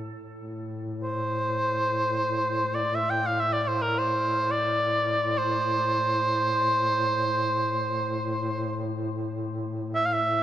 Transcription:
Already playing: A2
0.34 A2
1.03 C5
2.75 D5
2.95 E5
3.10 G5
3.27 F5
3.40 E5
3.53 D5
3.62 D5
3.68 C5
3.82 A#4
3.98 C5
4.51 D5
5.38 C5
9.95 E5
10.06 F5
10.13 E5

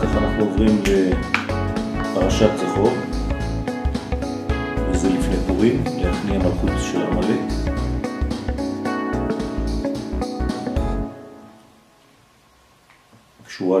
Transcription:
Already playing: A3 C#4 D#4 F#4
0.03 E1 A3 B3 D#4 F#4, closed hi-hat
0.12 F#1 A3 C#4 E4 F#4 G#4, kick, closed hi-hat, tambourine
0.30 closed hi-hat
0.40 A3, closed hi-hat
0.57 E1, muted clean electric guitar stroke, kick, closed hi-hat
0.67 F#1 C#4, snare, tambourine
0.85 F#1, closed hi-hat
0.95 muted clean electric guitar stroke, open hi-hat, tambourine
1.12 F#1 A3 B3 C#4 E4 F#4, kick, closed hi-hat
1.22 snare, closed hi-hat, tambourine
1.40 closed hi-hat
1.49 F#1 A3 C#4 E4 F#4 G#4, closed hi-hat, tambourine
1.67 closed hi-hat
1.76 E1 A3, snare, tambourine
1.94 E1 A3 C#4 E4 F#4, muted clean electric guitar stroke, closed hi-hat
2.04 A3 C#4 E4 A4, open hi-hat, tambourine
2.21 G#1 A3 B3 C#4 E4 F#4, closed hi-hat
2.30 A1 A3 B3 C#4 E4 G#4, kick, crash, tambourine
2.58 A3 B3 C#4 E4 G#4, muted clean electric guitar stroke, closed hi-hat
2.75 G#1 B3, closed hi-hat
2.85 A3 B3 C#4 E4 G#4, snare, closed hi-hat, tambourine
3.03 muted clean electric guitar stroke
3.12 G#1, open hi-hat, tambourine
3.30 A3 C#4 E4 G#4, kick, closed hi-hat
3.40 A1, snare, closed hi-hat, tambourine
3.67 A3 B3 C#4 E4 G#4, closed hi-hat, tambourine
3.85 kick, closed hi-hat
3.94 muted clean electric guitar stroke, snare, closed hi-hat, tambourine
4.12 B3, kick
4.22 B3 C#4 E4 G#4, closed hi-hat, tambourine
4.40 closed hi-hat
4.49 A3 B3 C#4 E4 G#4, kick, closed hi-hat, tambourine
4.76 A1 B3 C#4 E4 B4, muted clean electric guitar stroke, closed hi-hat
4.94 B3, kick, snare, closed hi-hat
5.04 G#1 B3, snare, closed hi-hat, tambourine
5.21 G#1, muted clean electric guitar stroke
5.31 open hi-hat, tambourine
5.49 C#4, kick, closed hi-hat
5.58 A1, snare, closed hi-hat, tambourine
5.76 A1
5.86 B3, closed hi-hat, tambourine
6.03 A1 A3 C#4 E4 G#4, kick, closed hi-hat
6.13 muted clean electric guitar stroke, snare, closed hi-hat, tambourine
6.30 B3 F#5, kick
6.40 G#1 C#4 E5, kick, closed hi-hat, tambourine
6.58 A1 C#5, closed hi-hat
6.67 B1 A3 B3 C#4 D#4 F#4, kick, closed hi-hat, tambourine
6.95 A3 B3 C#4 D#4 F#4 G#4, muted clean electric guitar stroke, closed hi-hat
7.12 A1 A3, closed hi-hat
7.22 A3 B3 D#4 F#4, snare, closed hi-hat, tambourine
7.40 muted clean electric guitar stroke
7.49 A1, open hi-hat, tambourine
7.67 A3 B3 C#4 D#4 F#4, kick, closed hi-hat
7.76 B1, snare, closed hi-hat, tambourine
8.03 A3 B3 D#4 F#4, closed hi-hat, tambourine
8.21 kick, closed hi-hat
8.31 muted clean electric guitar stroke, snare, closed hi-hat, tambourine
8.48 B3, kick
8.58 A3 C#4 D#4 F#4, closed hi-hat, tambourine
8.75 closed hi-hat
8.85 A3 B3 C#4 D#4 F#4, closed hi-hat, tambourine
9.13 B1 A3 C#4 D#4 G#4, muted clean electric guitar stroke, closed hi-hat
9.30 A3, snare, closed hi-hat
9.39 A1 A3, snare, closed hi-hat, tambourine
9.57 A1, muted clean electric guitar stroke
9.67 open hi-hat, tambourine
9.85 C#4, closed hi-hat
9.94 B1, snare, closed hi-hat, tambourine
10.12 B1
10.21 B3, closed hi-hat, tambourine
10.39 B1 A3 B3 D#4 F#4, closed hi-hat
10.49 D#5 F#5, muted clean electric guitar stroke, snare, closed hi-hat, tambourine
10.67 B3 C#5
10.76 F#1 A3 C#4 E4 F#4 G#4, kick, crash

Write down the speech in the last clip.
כך אנחנו עוברים לפרשת זכור, וזה לפני פורים, להכניע מלכות של עמלק. קשורה